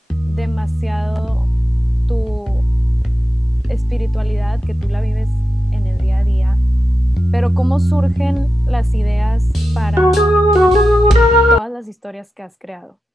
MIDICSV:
0, 0, Header, 1, 4, 480
1, 0, Start_track
1, 0, Key_signature, -6, "minor"
1, 0, Tempo, 589971
1, 83, Time_signature, 4, 2, 24, 8
1, 9424, End_track
2, 0, Start_track
2, 0, Title_t, "Tonewheel organ"
2, 0, Program_c, 0, 16
2, 8111, Note_on_c, 0, 66, 71
2, 8249, Note_off_c, 0, 66, 0
2, 8272, Note_on_c, 0, 68, 76
2, 8586, Note_off_c, 0, 68, 0
2, 8589, Note_on_c, 0, 66, 70
2, 8742, Note_off_c, 0, 66, 0
2, 8749, Note_on_c, 0, 68, 73
2, 9033, Note_off_c, 0, 68, 0
2, 9076, Note_on_c, 0, 70, 109
2, 9424, Note_off_c, 0, 70, 0
2, 9424, End_track
3, 0, Start_track
3, 0, Title_t, "Tonewheel organ"
3, 0, Program_c, 1, 16
3, 83, Note_on_c, 1, 39, 70
3, 1013, Note_off_c, 1, 39, 0
3, 1040, Note_on_c, 1, 34, 70
3, 1811, Note_off_c, 1, 34, 0
3, 1846, Note_on_c, 1, 34, 34
3, 1927, Note_off_c, 1, 34, 0
3, 2006, Note_on_c, 1, 34, 78
3, 2455, Note_off_c, 1, 34, 0
3, 2481, Note_on_c, 1, 34, 65
3, 2933, Note_off_c, 1, 34, 0
3, 2967, Note_on_c, 1, 33, 73
3, 3735, Note_off_c, 1, 33, 0
3, 3767, Note_on_c, 1, 39, 61
3, 3918, Note_off_c, 1, 39, 0
3, 3927, Note_on_c, 1, 32, 75
3, 4857, Note_off_c, 1, 32, 0
3, 4878, Note_on_c, 1, 35, 74
3, 5812, Note_off_c, 1, 35, 0
3, 5830, Note_on_c, 1, 41, 79
3, 6606, Note_off_c, 1, 41, 0
3, 6638, Note_on_c, 1, 41, 59
3, 6793, Note_off_c, 1, 41, 0
3, 6806, Note_on_c, 1, 34, 69
3, 7733, Note_off_c, 1, 34, 0
3, 7768, Note_on_c, 1, 39, 81
3, 8693, Note_off_c, 1, 39, 0
3, 8715, Note_on_c, 1, 34, 74
3, 9165, Note_off_c, 1, 34, 0
3, 9204, Note_on_c, 1, 37, 70
3, 9424, Note_off_c, 1, 37, 0
3, 9424, End_track
4, 0, Start_track
4, 0, Title_t, "Drums"
4, 7767, Note_on_c, 9, 46, 46
4, 7848, Note_off_c, 9, 46, 0
4, 8242, Note_on_c, 9, 42, 56
4, 8324, Note_off_c, 9, 42, 0
4, 8566, Note_on_c, 9, 46, 35
4, 8647, Note_off_c, 9, 46, 0
4, 8715, Note_on_c, 9, 46, 41
4, 8796, Note_off_c, 9, 46, 0
4, 9036, Note_on_c, 9, 51, 73
4, 9039, Note_on_c, 9, 36, 79
4, 9117, Note_off_c, 9, 51, 0
4, 9120, Note_off_c, 9, 36, 0
4, 9424, End_track
0, 0, End_of_file